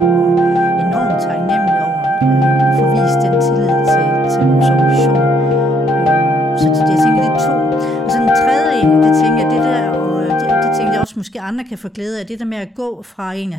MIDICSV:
0, 0, Header, 1, 3, 480
1, 0, Start_track
1, 0, Tempo, 734394
1, 10, Time_signature, 3, 2, 24, 8
1, 7216, End_track
2, 0, Start_track
2, 0, Title_t, "Handpan"
2, 0, Program_c, 0, 114
2, 0, Note_on_c, 0, 65, 70
2, 0, Note_on_c, 0, 79, 53
2, 11, Note_on_c, 0, 53, 64
2, 134, Note_off_c, 0, 79, 0
2, 244, Note_off_c, 0, 65, 0
2, 244, Note_on_c, 0, 79, 59
2, 356, Note_off_c, 0, 79, 0
2, 364, Note_on_c, 0, 79, 54
2, 377, Note_off_c, 0, 79, 0
2, 607, Note_on_c, 0, 77, 52
2, 719, Note_on_c, 0, 75, 59
2, 964, Note_off_c, 0, 75, 0
2, 966, Note_off_c, 0, 77, 0
2, 974, Note_on_c, 0, 79, 56
2, 1087, Note_off_c, 0, 79, 0
2, 1095, Note_on_c, 0, 79, 62
2, 1325, Note_off_c, 0, 79, 0
2, 1333, Note_on_c, 0, 79, 52
2, 1424, Note_off_c, 0, 53, 0
2, 1444, Note_on_c, 0, 49, 59
2, 1449, Note_on_c, 0, 60, 79
2, 1572, Note_off_c, 0, 79, 0
2, 1580, Note_on_c, 0, 79, 60
2, 1688, Note_off_c, 0, 79, 0
2, 1689, Note_off_c, 0, 60, 0
2, 1696, Note_on_c, 0, 79, 56
2, 1819, Note_on_c, 0, 70, 67
2, 1942, Note_on_c, 0, 77, 58
2, 2057, Note_off_c, 0, 70, 0
2, 2058, Note_off_c, 0, 79, 0
2, 2176, Note_on_c, 0, 70, 65
2, 2301, Note_off_c, 0, 77, 0
2, 2410, Note_on_c, 0, 79, 58
2, 2413, Note_off_c, 0, 70, 0
2, 2525, Note_off_c, 0, 79, 0
2, 2533, Note_on_c, 0, 79, 73
2, 2535, Note_on_c, 0, 75, 61
2, 2771, Note_on_c, 0, 77, 51
2, 2774, Note_off_c, 0, 79, 0
2, 2862, Note_off_c, 0, 49, 0
2, 2883, Note_on_c, 0, 60, 75
2, 2889, Note_on_c, 0, 49, 67
2, 2890, Note_off_c, 0, 75, 0
2, 3014, Note_on_c, 0, 79, 59
2, 3120, Note_off_c, 0, 79, 0
2, 3127, Note_off_c, 0, 60, 0
2, 3128, Note_on_c, 0, 79, 58
2, 3129, Note_off_c, 0, 77, 0
2, 3254, Note_on_c, 0, 70, 70
2, 3366, Note_on_c, 0, 77, 61
2, 3495, Note_off_c, 0, 70, 0
2, 3495, Note_off_c, 0, 79, 0
2, 3601, Note_on_c, 0, 70, 65
2, 3734, Note_off_c, 0, 77, 0
2, 3842, Note_on_c, 0, 79, 62
2, 3846, Note_off_c, 0, 70, 0
2, 3954, Note_off_c, 0, 79, 0
2, 3962, Note_on_c, 0, 79, 69
2, 3963, Note_on_c, 0, 75, 60
2, 4209, Note_off_c, 0, 79, 0
2, 4304, Note_off_c, 0, 49, 0
2, 4319, Note_on_c, 0, 63, 73
2, 4325, Note_off_c, 0, 75, 0
2, 4328, Note_on_c, 0, 51, 64
2, 4447, Note_on_c, 0, 79, 61
2, 4558, Note_off_c, 0, 79, 0
2, 4565, Note_off_c, 0, 63, 0
2, 4566, Note_on_c, 0, 79, 60
2, 4691, Note_on_c, 0, 72, 62
2, 4804, Note_on_c, 0, 77, 57
2, 4934, Note_off_c, 0, 72, 0
2, 4934, Note_off_c, 0, 79, 0
2, 5045, Note_on_c, 0, 72, 67
2, 5173, Note_off_c, 0, 77, 0
2, 5286, Note_on_c, 0, 79, 64
2, 5288, Note_off_c, 0, 72, 0
2, 5401, Note_off_c, 0, 79, 0
2, 5409, Note_on_c, 0, 77, 60
2, 5409, Note_on_c, 0, 79, 71
2, 5649, Note_off_c, 0, 79, 0
2, 5656, Note_on_c, 0, 79, 55
2, 5744, Note_off_c, 0, 51, 0
2, 5768, Note_off_c, 0, 77, 0
2, 5769, Note_on_c, 0, 51, 66
2, 5769, Note_on_c, 0, 63, 80
2, 5891, Note_off_c, 0, 79, 0
2, 5899, Note_on_c, 0, 79, 54
2, 6008, Note_off_c, 0, 79, 0
2, 6010, Note_off_c, 0, 63, 0
2, 6015, Note_on_c, 0, 79, 57
2, 6138, Note_on_c, 0, 72, 63
2, 6258, Note_on_c, 0, 77, 58
2, 6377, Note_off_c, 0, 72, 0
2, 6378, Note_off_c, 0, 79, 0
2, 6493, Note_on_c, 0, 72, 63
2, 6619, Note_off_c, 0, 77, 0
2, 6732, Note_off_c, 0, 72, 0
2, 6732, Note_on_c, 0, 79, 58
2, 6848, Note_off_c, 0, 79, 0
2, 6856, Note_on_c, 0, 79, 69
2, 6858, Note_on_c, 0, 77, 57
2, 7095, Note_off_c, 0, 79, 0
2, 7102, Note_on_c, 0, 79, 54
2, 7183, Note_off_c, 0, 51, 0
2, 7211, Note_off_c, 0, 77, 0
2, 7216, Note_off_c, 0, 79, 0
2, 7216, End_track
3, 0, Start_track
3, 0, Title_t, "French horn section"
3, 0, Program_c, 1, 60
3, 0, Note_on_c, 1, 56, 50
3, 0, Note_on_c, 1, 65, 62
3, 3, Note_on_c, 1, 48, 64
3, 1331, Note_off_c, 1, 48, 0
3, 1331, Note_off_c, 1, 56, 0
3, 1331, Note_off_c, 1, 65, 0
3, 1442, Note_on_c, 1, 49, 61
3, 1442, Note_on_c, 1, 56, 54
3, 1444, Note_on_c, 1, 65, 68
3, 4301, Note_off_c, 1, 49, 0
3, 4301, Note_off_c, 1, 56, 0
3, 4302, Note_off_c, 1, 65, 0
3, 4320, Note_on_c, 1, 51, 64
3, 4322, Note_on_c, 1, 58, 58
3, 4325, Note_on_c, 1, 67, 70
3, 7178, Note_off_c, 1, 51, 0
3, 7179, Note_off_c, 1, 58, 0
3, 7181, Note_off_c, 1, 67, 0
3, 7216, End_track
0, 0, End_of_file